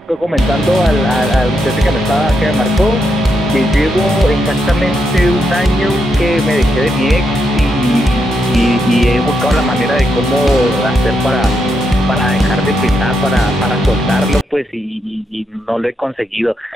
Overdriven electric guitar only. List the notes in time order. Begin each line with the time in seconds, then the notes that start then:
0.39 A2 E3 G3 C#4 E4
0.86 E3 G3 C#4 E4
1.10 G3 C#4 E4
1.57 G3 C#4 E4
1.80 A2 E3 G3 C#4 E4
2.29 A2 E3 G3 C#4 E4
2.77 E3 G3 C#4 E4
3.02 G3 C#4 E4
3.50 G3 C#4 E4
3.74 A2 E3 G3 C#4 E4
4.22 D3 A3 D4 F#4
4.70 D3 A3 D4 F#4
4.94 A3 D4 F#4
5.43 A3 D4 F#4
5.66 D3 A3 D4 F#4
6.14 D3 A3 D4 F#4
6.63 D3 A3 D4 F#4
6.87 A3 D4 F#4
7.34 A3 D4 F#4
7.58 D3 A3 D4 F#4
8.06 C3 E3 G3 C4 G4
8.54 E3 G3 C4 G4
8.78 G3 C4 G4
9.26 G3 C4 G4
9.50 C3 E3 G3 C4 G4
9.98 C3 E3 G3 C4 G4
10.46 E3 G3 C4 G4
10.71 G3 C4 G4
11.20 G3 C4 G4
11.43 C3 E3 G3 C4 G4
11.91 G2 D3 G3 B3 D4 G4
12.40 G3 B3 D4 G4
12.64 G3 B3 D4 G4
13.13 G3 B3 D4 G4
13.37 G2 D3 G3 B3 D4 G4
13.84 G2 D3 G3 B3 D4 G4
14.33 G3 B3 D4 G4